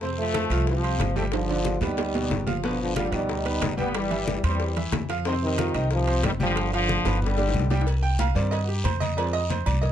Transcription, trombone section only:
0.19 F3 A3
0.69 C3 F3
1.18 F3 A3
1.35 D3 F3
1.84 G3 D#4
2.65 D3 F3
2.81 D3 F3
2.97 D3 G3
3.13 G3 D#4
3.78 G3 B3
3.95 E3 G3
4.45 E3 G3
5.27 C3 D#3
5.43 C3 D#3
5.92 C3 F3
6.25 D#3 G3
6.41 D3 F3
6.74 D3 F3
7.23 D3 G3

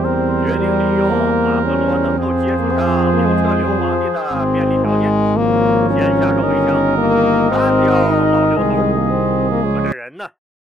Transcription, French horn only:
0.04 C4
0.57 G3
1.11 A#3
1.65 C#4
2.18 C4
2.59 A#3
2.72 C4
3.13 A#3
3.26 G#3
3.66 G3
3.79 F3
4.31 C4
4.84 G#3
5.37 A#3
5.90 C#4
6.43 C#4
6.98 A#3
7.51 C4
8.05 D#4
8.57 G#3
8.98 A#3
9.10 C4
9.51 A#3
9.63 G#3

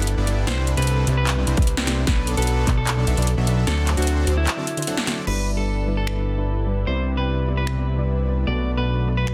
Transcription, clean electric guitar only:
Already playing: A4
0.47 C5
0.77 B4
1.17 B4
2.07 B4
2.37 A4
2.77 A4
3.67 A4
3.97 F#4
4.37 E4
5.27 B4
5.57 A4
5.97 A4
6.87 C5
7.17 B4
7.57 B4
8.47 D5
8.77 B4
9.17 B4

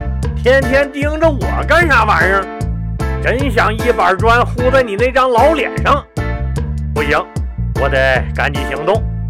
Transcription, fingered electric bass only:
0.05 C2
0.23 D2
1.23 A#1
1.42 C2
1.82 D2
2.61 A1
3.01 C2
3.40 A1
4.20 A1
4.59 A1
5.78 D2
6.18 A#1
6.39 C2
6.57 D2
7.58 A#1
7.76 C2
8.16 D2
8.95 A1

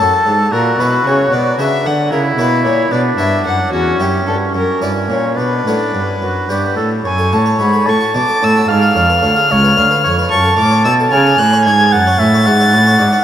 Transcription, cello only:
0.26 G#2
0.53 A#2
0.80 B2
1.05 C#3
1.32 B2
1.58 C#3
1.84 D3
2.11 C#3
2.38 B2
2.65 A#2
2.92 B2
3.18 G2
3.45 F#2
3.72 E2
3.98 F#2
4.26 G2
4.53 F#2
4.81 G2
5.09 A#2
5.36 B2
5.65 A2
5.92 G2
6.21 F#2
6.49 G2
6.79 A2
7.06 F#2
7.33 A2
7.60 G#2
7.88 A2
8.15 B2
8.43 A2
8.70 G#2
8.97 F2
9.24 D2
9.51 C#2
9.78 D2
10.05 F2
10.32 F#2
10.59 A2
10.86 B2
11.13 C#3
11.40 A2
11.66 G#2
11.93 F#2
12.20 A2
12.47 G#2
12.74 A2
13.00 G#2

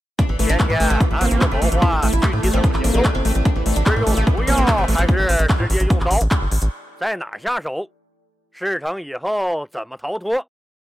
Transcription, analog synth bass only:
0.29 A1
0.39 A1
0.49 A1
0.70 A2
0.80 A1
0.90 A1
1.11 A1
1.21 A1
1.31 A1
1.51 G1
1.62 A1
1.72 A1
1.92 A1
2.02 A1
2.13 A1
2.33 A2
2.43 A1
2.54 A1
2.74 A1
2.84 A1
2.94 A1
3.15 G1
3.25 A1
3.35 A1
3.56 A1
3.66 A1
3.76 A1
3.96 A2
4.07 A1
4.17 A1
4.37 A1
4.47 A1
4.58 A1
4.78 G1
4.88 A1
4.98 A1
5.19 A1
5.29 A1
5.39 A1
5.60 A2
5.70 A1
5.80 A1
6.00 A1
6.11 A1
6.21 A1
6.41 G1
6.51 A1
6.62 A1

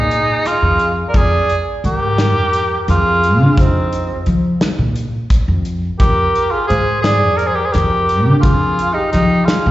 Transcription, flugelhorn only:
Already playing: G#4
0.46 G#4
1.09 D5
1.16 D5
1.86 A#4
2.90 G#4
3.59 D#4
6.00 A#4
6.53 G#4
6.69 C5
7.04 D5
7.39 D5
7.47 C5
7.55 A#4
7.65 C5
7.72 A#4
8.37 A#4
8.42 G#4
8.95 G4
9.12 G4
9.46 G#4

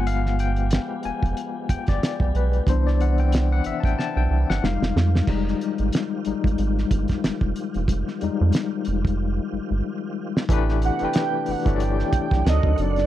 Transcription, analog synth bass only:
Already playing: G1
1.05 F1
1.23 F1
1.70 G1
1.89 G1
2.21 B1
2.35 B1
2.68 C2
3.66 A1
3.84 A1
4.17 B1
4.30 C2
4.50 G1
4.63 F1
4.82 F1
4.96 F2
5.28 F1
5.79 G#1
6.26 G#1
6.45 G#1
6.59 G#1
6.92 G1
7.25 F1
7.42 F1
7.76 E1
7.89 F1
8.22 F2
8.41 F2
8.88 F1
9.53 G1
9.71 G1
10.49 A1
11.02 G1
11.48 G1
11.67 G1
12.13 B1
12.32 B1
12.46 D2
12.64 D2
12.79 F#1

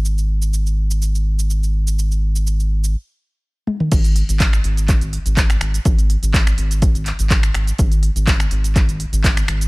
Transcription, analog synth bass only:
Already playing: G#1
3.92 G#1
4.29 G#1
4.64 G#1
5.02 G#1
5.26 G#1
5.61 G#1
5.86 G#1
6.22 G#1
6.58 G#1
6.95 G#1
7.19 G#1
7.55 G#1
7.79 G#1
8.16 G#1
8.51 G#1
8.89 G#1
9.12 G#1
9.49 G#1

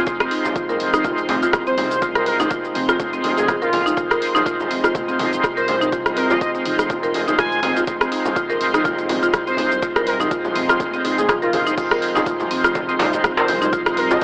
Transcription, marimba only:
0.20 C4
0.31 D#4
0.56 F4
0.69 A#4
0.94 D#4
1.05 F4
1.29 C4
1.43 F4
1.67 C4
1.78 D#4
2.02 F4
2.16 A#4
2.40 D#4
2.51 F4
2.75 C4
2.89 F4
3.13 C4
3.24 D#4
3.48 F4
3.62 A#4
3.86 D#4
3.97 F4
4.11 A#4
4.35 D#4
4.46 F4
4.70 C4
4.84 F4
5.08 C4
5.19 D#4
5.44 F4
5.57 A#4
5.81 D#4
5.92 F4
6.17 C4
6.30 F4
6.55 C4
6.66 D#4
6.90 F4
7.03 A#4
7.28 D#4
7.39 F4
7.63 C4
7.77 F4
8.01 C4
8.12 D#4
8.36 F4
8.50 A#4
8.74 D#4
8.85 F4
9.10 C4
9.23 F4
9.47 C4
9.58 D#4
9.83 F4
9.96 A#4
10.20 D#4
10.31 F4
10.56 C4
10.69 F4
10.94 C4
11.04 D#4
11.29 F4
11.42 A#4
11.67 D#4
11.78 F4
11.91 A#4
12.15 D#4
12.26 F4
12.51 C4
12.64 F4
12.89 C4
13.00 D#4
13.24 F4
13.37 A#4
13.62 D#4
13.73 F4
13.97 C4
14.11 F4

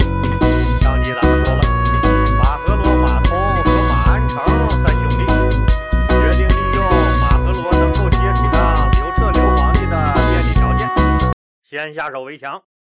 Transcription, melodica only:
0.00 B4
0.81 D#5
1.63 C#5
2.44 B4
3.25 C#5
4.06 B4
4.87 B4
5.68 D#5
6.49 C#5
7.30 B4
8.11 F#4
9.75 G#4
10.55 F#4

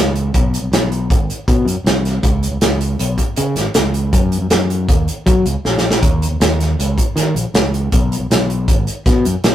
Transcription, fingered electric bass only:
Already playing: C#2
0.35 B1
0.62 B1
0.72 B1
1.10 G#1
1.48 B2
1.65 F#2
1.84 C2
2.23 C#2
2.51 C#2
2.62 C#2
3.00 B1
3.38 C#3
3.55 G#1
3.75 C#2
4.13 F#2
4.41 F#2
4.50 F#2
4.89 D#2
5.26 F#3
5.45 C#2
5.65 A#1
6.03 D#2
6.31 D#2
6.40 D#2
6.79 C#2
7.16 D#3
7.35 A#1
7.54 C#2
7.93 B1
8.20 B1
8.31 B1
8.68 G#1
9.06 B2
9.25 F#2
9.44 B1

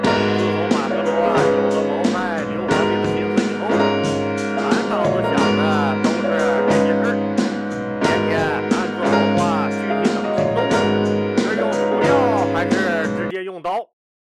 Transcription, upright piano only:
0.03 G#2 G#3 B3 F#4 A#4
0.90 F4 C#5
1.04 D#4 B4
1.25 B3 G#4
1.35 G#2 G#3 C#4 D#4 F4 B4
2.68 G#2 G#3 B3 F#4 A#4
3.69 G#2 G#3 C#4 F4 G#4
3.79 A#4
4.57 G#4 F5
4.91 F#4 D#5
5.04 F4 C#5
5.24 C#4 A#4
5.37 G#2 G#3 B3 F#4 A#4
6.24 F4 C#5
6.37 D#4 B4
6.58 B3 G#4
6.68 G#2 G#3 C#4 D#4 F4 B4
8.01 G#2 G#3 B3 F#4 A#4
9.03 G#2 G#3 C#4 F4 G#4
9.13 A#4
9.90 G#4 F5
10.24 F#4 D#5
10.37 F4 C#5
10.57 C#4 A#4
10.70 G#2 G#3 B3 F#4 A#4
11.57 F4 C#5
11.71 D#4 B4
11.91 B3 G#4
12.01 G#2 G#3 C#4 D#4 F4 B4

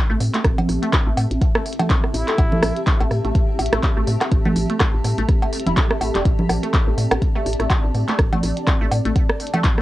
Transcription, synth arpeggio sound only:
0.10 A3
0.34 A3
0.83 A3
1.07 A3
1.55 A3
1.79 A3
2.28 A3
2.52 A3
3.00 A3
3.24 A3
3.73 A3
3.97 A3
4.45 A3
4.70 A3
5.18 A3
5.42 A3
5.67 E4
5.77 A3
5.91 A3
6.01 A3
6.15 G3
6.63 A3
6.88 A3
7.36 A3
7.60 A3
8.08 A3
8.33 A3
8.81 A3
9.05 A3
9.54 A3
9.78 A3

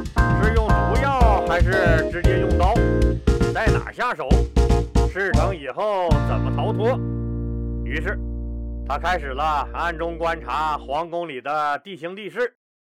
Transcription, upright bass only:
0.04 muted upright bass stroke
0.18 A#2
0.30 A#1
0.43 D#2
0.56 muted upright bass stroke
0.70 A#1
1.21 A#1
1.47 muted upright bass stroke
1.60 A#2
1.73 muted upright bass stroke
1.86 A#1
2.11 muted upright bass stroke
2.24 A#2
2.37 A#1
2.50 D#2
2.64 muted upright bass stroke
2.75 A#1
3.28 A#1
3.41 A#1
3.67 A#1
4.31 A#1
4.57 A#1
4.70 A#1
4.95 A#1
5.34 A#1
6.11 A#1

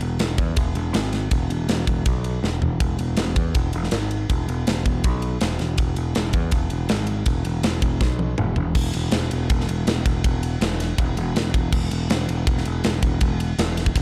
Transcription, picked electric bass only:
0.01 E1
0.20 E1
0.38 E2
0.57 E1
0.75 E1
0.95 G#1
1.31 E1
1.50 E1
1.68 E1
1.87 E1
2.06 B1
2.43 E1
2.61 E1
2.80 E1
2.99 E1
3.18 E1
3.36 E2
3.55 E1
3.74 E1
3.92 G#1
4.29 E1
4.48 E1
4.67 E1
4.86 E1
5.04 B1
5.42 E1
5.60 E1
5.78 E1
5.97 E1
6.16 E1
6.33 E2
6.52 E1
6.71 E1
6.90 G#1
7.26 E1
7.45 E1
7.63 E1
7.82 E1
8.01 B1
8.38 E1
8.57 E1
8.75 E1
8.95 E1
9.13 E1
9.31 E1
9.50 E1
9.69 E1
9.87 E1
10.05 E1
10.25 E1
10.61 E1
10.98 E1
11.17 E1
11.35 E1
11.54 E1
11.72 E1
11.91 E1
12.10 E1
12.29 E1
12.47 E1
12.66 E1
12.85 E1
13.03 E1
13.21 E1
13.58 E1
13.96 E1

